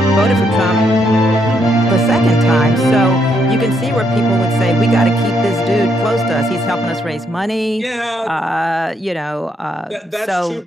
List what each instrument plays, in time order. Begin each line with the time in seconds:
Already playing: harp G2 G3 A#3 G4 D5, cello section G2, viola section C4, violin section G4 D5 A#5
0.21 violin section A#4 G5
0.32 harp A2, viola section A#3
0.36 harp C4
0.41 harp E4
0.45 viola section A3, harp C5
0.49 cello section A2, violin section E4 C5 A5
0.77 violin section A4 E5
1.05 cello section A2, viola section A3, violin section E4 C5 A5
1.33 violin section A4 E5
1.44 harp A#2, viola section C4
1.49 harp A#3
1.53 harp D4
1.58 viola section A#3, harp D5
1.62 cello section A#2, violin section D4 D5 F5
1.89 violin section F4 D5 F5
2.17 cello section A#2, viola section A#3, violin section D4 D5 F5
2.46 violin section F4 D5 F5
2.57 harp C3
2.61 harp G3
2.66 harp E4
2.70 harp C5
2.74 cello section C3, viola section C4, violin section G4 C5 G5
3.03 violin section E4 G4 E5
3.31 cello section C3, viola section G3, violin section G4 C5 G5
3.59 violin section E4 G4 E5
3.88 harp A#2, cello section A#2, viola section A#3, violin section D4 D5 F5
3.96 harp A#3
4.04 harp F4
4.10 harp D5
4.17 harp F5